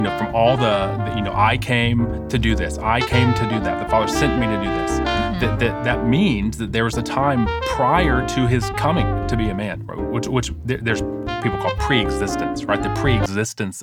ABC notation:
X:1
M:4/4
L:1/8
Q:"Swing" 1/4=236
K:Fmix
V:1 name="Trumpet"
F2 z G ^G =G2 F- | F3 z4 z | z6 z A | B A2 G F2 A2 |
G2 =E2 G3 F- | F z E D4- D- | D z6 z | F G B c A2 G F- |
F2 z G _A G2 F- | F3 z4 z | z8 | F G2 c _A2 G2 |
F2 z G ^G =G G F |]
V:2 name="Alto saxophone"
D2 z =E F D2 D- | D3 z4 z | z6 z ^F | G F2 E D2 F2 |
=E2 C2 E3 D- | D z C A,4- A,- | A, z6 z | z8 |
z8 | z8 | z8 | z8 |
z4 F =E D D |]
V:3 name="Grand piano"
z8 | z6 z [A,CE_G]- | [A,CE_G]2 z [A,CE^F]3 z2 | z3 [B,DFA] z3 [B,D=EA] |
z6 [B,D=EA]2 | z6 [E,A,DG]2- | [E,A,DG] z4 z [B,D=EA]2 | z6 [A,CDEG]2 |
z6 [_A,CDFG]2 | z6 [A,CDEG]2 | z4 z [A,CDEG]3 | z4 z [_A,CDFG]3 |
[=B,_D=DF^G]3 [B,_D=DFG] z3 [E,CD=Gc] |]
V:4 name="Upright bass" clef=bass
D,,2 _D,,2 =B,,,2 ^G,,,2 | F,,,2 G,,,2 A,,,2 G,,,2 | D,,2 C,,2 D,,2 E,,2 | G,,2 F,,2 E,,2 D,,2 |
C,,2 B,,,2 A,,,2 C,,2 | F,,,2 G,,,2 A,,,2 B,,,2 | C,,2 D,,2 C,,2 =E,,2 | F,,2 E,,2 D,,2 C,,2 |
B,,,2 G,,,2 _A,,,2 G,,,2 | F,,,2 B,,,2 A,,, z D,,2 | C,,2 E,,2 F,,2 A,,2 | B,,2 G,,2 D,, z C,,2 |
=B,,,2 _B,,, z ^G,,,2 =G,,,2 |]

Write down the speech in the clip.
know, from all the, the, you know, I came to do this. I came to do that. The Father sent me to do this. Mm-hmm. That that that means that there was a time prior to His coming to be a man, which which there's people call pre-existence, right? The pre-existence